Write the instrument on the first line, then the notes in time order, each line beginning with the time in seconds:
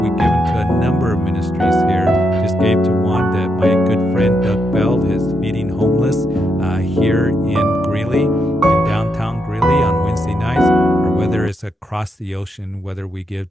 grand piano
Already playing: C#2 F#3 G#3 E4 F#4 E5 F#5
0.20 E2 G#5
0.69 F#3 B3 E4 F#4
1.60 F#3 B3 E4 F#4 F#5
2.07 F#2 E5
2.59 F#3 A3 C#4 F#4
3.11 F#5 A5
3.16 C#6 F#6
3.62 F#3 A3 C#4 F#4 C#5
4.16 B1 B4
4.73 D3 A3 C#4 E4
5.81 D3 A3 C#4 E4
6.36 F#2
6.96 D3 A3 C#4 E4
7.55 D5 D6
8.13 D3 A3 C#4 E4
8.62 A1 C#5 C#6
9.62 E2 B4 B5
10.56 F#3 B3 C#4 E4 F#4 F#5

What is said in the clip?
We've given to a number of ministries here. Just gave to one that my good friend Doug Bell is feeding homeless uh, here in Greeley. in downtown Greeley on Wednesday nights, or whether it's across the ocean, whether we give